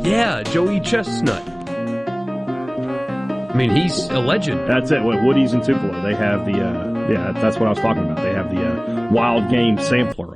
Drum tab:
HH |xxxxxxxxxx|----------|----------|----------|
SD |--o---o---|----------|----------|----------|
BD |oo--o--oo-|----------|----------|----------|

HH |----------|
SD |----------|
BD |----------|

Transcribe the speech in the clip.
Yeah, Joey Chestnut. I mean, he's a legend. That's it. What Woody's and Tupelo, they have the uh, yeah. That's what I was talking about. They have the uh, wild game sampler